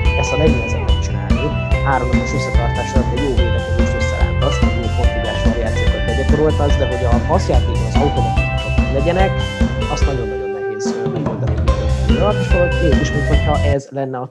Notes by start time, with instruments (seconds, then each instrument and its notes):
0.04 fingered electric bass E1, clean electric guitar E3 G3 D4 E4 A4 B4, lead electric guitar B4, kick, closed hi-hat
0.25 clean electric guitar D4 E4 G4 B4, lead electric guitar B4
0.36 fingered electric bass E1
0.46 fingered electric bass E1, clean electric guitar G3 D4 E4 G4 B4, kick, snare, closed hi-hat
0.67 fingered electric bass E1, clean electric guitar D4 E4 B4
0.87 fingered electric bass E1, clean electric guitar E3 G3 D4 E4 B4, kick, closed hi-hat
1.08 fingered electric bass B1, clean electric guitar D4 E4 G4 B4
1.29 fingered electric bass E1, clean electric guitar G3 D4 E4 B4, lead electric guitar E5, kick, snare, closed hi-hat
1.50 fingered electric bass B1, clean electric guitar D4 E4 G4 B4
1.71 fingered electric bass C2, clean electric guitar C3 E3 G3 C4 E4 G4, lead electric guitar C5, kick, closed hi-hat
1.91 clean electric guitar G3 C4 E4 F4, open hi-hat
2.02 fingered electric bass C2
2.12 fingered electric bass C2, clean electric guitar E3 G3 C4 E4 G4, lead electric guitar C5, kick, snare, closed hi-hat
2.32 fingered electric bass B1, clean electric guitar G3 C4 E4, open hi-hat
2.54 fingered electric bass C2, clean electric guitar C3 E3 G3 C4 E4, lead electric guitar A4, kick, closed hi-hat
2.74 fingered electric bass G2, clean electric guitar G3 C4 E4 A4, open hi-hat
2.95 fingered electric bass C2, clean electric guitar E3 G3 C4 E4, kick, snare, closed hi-hat
3.16 fingered electric bass G1, clean electric guitar G3 C4 E4 B4, lead electric guitar B4, open hi-hat
3.37 fingered electric bass F1, clean electric guitar F3 G3 C4 F4 A4, lead electric guitar C5, kick, closed hi-hat
3.58 clean electric guitar C4 F4 G4 A4, open hi-hat
3.69 fingered electric bass F1
3.78 fingered electric bass F1, clean electric guitar G3 C4 F4 G4 A4, lead electric guitar C5, kick, snare, closed hi-hat
3.99 fingered electric bass E1, clean electric guitar C4 F4 A4, lead electric guitar C5, open hi-hat
4.20 fingered electric bass F1, clean electric guitar F3 G3 C4 F4 A4, kick, closed hi-hat
4.40 fingered electric bass C2, clean electric guitar C4 F4 A4 B4, lead electric guitar D5, open hi-hat
4.52 lead electric guitar E5
4.61 fingered electric bass F1, clean electric guitar G3 C4 F4 A4 C5, lead electric guitar F5, kick, snare, closed hi-hat
4.82 fingered electric bass F1, clean electric guitar C4 F4 A4, open hi-hat
5.03 fingered electric bass G1, clean electric guitar G2 D3 F3 B3 D4 F4 G4, lead electric guitar D5, kick, closed hi-hat
5.23 clean electric guitar F3 B3 D4 E4 G4, open hi-hat
5.34 fingered electric bass G1, lead electric guitar D5
5.44 fingered electric bass G1, clean electric guitar F3 B3 D4 F4 G4, kick, snare, closed hi-hat
5.65 fingered electric bass F1, clean electric guitar F3 B3 D4 G4, open hi-hat
5.76 lead electric guitar B4
5.86 fingered electric bass G1, clean electric guitar G2 D3 F3 B3 D4 G4, lead electric guitar D5, kick, closed hi-hat
6.06 fingered electric bass D2, clean electric guitar F3 B3 D4 G4, open hi-hat
6.28 fingered electric bass G1, clean electric guitar F3 B3 D4 G4, kick, snare, closed hi-hat
6.49 fingered electric bass F1, clean electric guitar F3 B3 D4 G4 B4, open hi-hat
6.69 fingered electric bass E1, clean electric guitar E3 G3 D4 E4 A4 B4, lead electric guitar D5, kick, closed hi-hat
6.90 clean electric guitar D4 E4 G4 B4, open hi-hat
7.02 fingered electric bass E1
7.10 fingered electric bass E1, clean electric guitar G3 D4 E4 G4 B4, kick, snare, closed hi-hat
7.31 fingered electric bass E1, clean electric guitar D4 E4 B4, open hi-hat
7.52 fingered electric bass E1, clean electric guitar E3 G3 D4 E4 B4, kick, closed hi-hat
7.73 fingered electric bass B1, clean electric guitar D4 E4 G4 B4, open hi-hat
7.94 fingered electric bass E1, clean electric guitar G3 D4 E4 B4, lead electric guitar G5, kick, snare, closed hi-hat
8.15 fingered electric bass B1, clean electric guitar D4 E4 G4 B4, open hi-hat
8.36 fingered electric bass C2, clean electric guitar C3 E3 G3 C4 E4 G4 C5, lead electric guitar E5, kick, closed hi-hat
8.56 clean electric guitar G3 C4 E4 C5, open hi-hat
8.68 fingered electric bass C2
8.77 fingered electric bass C2, clean electric guitar G3 C4 E4 G4 C5, lead electric guitar E5, kick, snare, closed hi-hat
8.97 fingered electric bass B1, clean electric guitar G3 C4 E4 C5, open hi-hat
9.19 fingered electric bass C2, clean electric guitar C3 E3 G3 C4 E4 C5, lead electric guitar C5, kick, closed hi-hat
9.39 fingered electric bass G2, clean electric guitar G3 C4 E4 A4 C5, open hi-hat
9.60 fingered electric bass C2, clean electric guitar G3 C4 E4 C5, kick, snare, closed hi-hat
9.80 fingered electric bass G1, clean electric guitar G3 C4 E4 B4 C5, lead electric guitar A4, open hi-hat
10.02 lead electric guitar G4, kick, crash
10.85 snare
11.06 high tom
11.16 high tom
11.26 mid tom
11.47 floor tom
11.57 floor tom
11.66 fingered electric bass C2, clean electric guitar C3 D#3 G3 C4 G4 C5, kick, crash
11.87 fingered electric bass C2, clean electric guitar G3 C4 G4, open hi-hat
12.09 fingered electric bass C2, clean electric guitar C3 D#3 G3 C4 G4 B4, lead electric guitar B4, kick, snare, closed hi-hat
12.29 fingered electric bass B1, clean electric guitar G3 C4 G4 A4, open hi-hat
12.49 fingered electric bass C2, clean electric guitar D#3 G3 C4 G4, lead electric guitar C5, kick, closed hi-hat
12.70 fingered electric bass C2, clean electric guitar G3 C4 G4 B4, open hi-hat
12.91 fingered electric bass C2, clean electric guitar C3 D#3 G3 C4 G4 A4, lead electric guitar D#5, kick, snare, closed hi-hat
13.12 fingered electric bass C2, clean electric guitar G3 C4 G4, open hi-hat
13.33 fingered electric bass F1, clean electric guitar F3 A3 C4 E4 A4, lead electric guitar E5, kick, closed hi-hat
13.53 fingered electric bass F1, clean electric guitar A3 C4 E4, open hi-hat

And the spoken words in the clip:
ezt a legnehezebb megcsinálni. Három napos összetartás alatt egy jó védekezést összerántasz, meg jó pontrugás variációkat begyakoroltasz, de hogy a passzjátékban az automatizmusok meg legyenek, azt nagyon-nagyon nehéz megoldani ilyen rövid idő alatt, és valahogy mégis, mintha ez lenne a